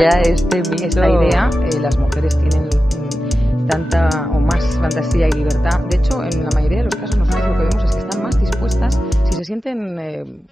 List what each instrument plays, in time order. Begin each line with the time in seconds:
Already playing: ambient pad G3 D4 E4, synth keys G3 E4 F#4 B4 D5
0.11 sub bass D1, closed hi-hat
0.25 closed hi-hat
0.38 closed hi-hat
0.51 cross-stick, closed hi-hat
0.65 closed hi-hat
0.72 cross-stick
0.78 closed hi-hat
0.92 sub bass A1, closed hi-hat
1.28 sub bass B1, synth keys B2 B3, ambient pad A3 B3, kick, closed hi-hat
1.32 synth keys A4 C#5 D5
1.52 closed hi-hat
1.72 closed hi-hat
1.92 sub bass D2, kick, closed hi-hat
2.12 cross-stick, closed hi-hat
2.31 closed hi-hat
2.51 closed hi-hat
2.72 kick, closed hi-hat
2.91 closed hi-hat
3.11 closed hi-hat
3.31 sub bass A2, kick, closed hi-hat
3.52 sub bass B2
3.71 sub bass D2, cross-stick, closed hi-hat
3.91 sub bass D2, cross-stick, closed hi-hat
4.11 closed hi-hat
4.32 sub bass A1
4.48 sub bass B1, synth keys B2 B3, kick, closed hi-hat
4.52 synth keys A4 C#5 D5
4.71 closed hi-hat
4.91 closed hi-hat
5.11 sub bass A1, kick, closed hi-hat
5.32 cross-stick, closed hi-hat
5.50 closed hi-hat
5.71 closed hi-hat
5.92 kick, closed hi-hat
6.11 closed hi-hat
6.32 sub bass B1, closed hi-hat
6.51 sub bass B1, kick, closed hi-hat
6.92 cross-stick, closed hi-hat
7.12 kick, cross-stick, closed hi-hat
7.28 sub bass F#1, synth keys F#3 F#4, ambient pad F#3 C#4 E4 A#4, closed hi-hat
7.32 synth keys A#4 C#5
7.36 synth keys E5
7.71 kick, closed hi-hat
7.92 closed hi-hat
8.12 closed hi-hat
8.32 sub bass A#1, kick, closed hi-hat
8.52 cross-stick, closed hi-hat
8.71 closed hi-hat
8.92 closed hi-hat
9.12 kick, closed hi-hat
9.32 closed hi-hat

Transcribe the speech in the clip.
ya este mito. Esta idea, eh, las mujeres tienen mm, tanta o más fantasía y libertad. De hecho, en la mayoría de los casos nosotros lo que vemos es que están más dispuestas, si se sienten eh,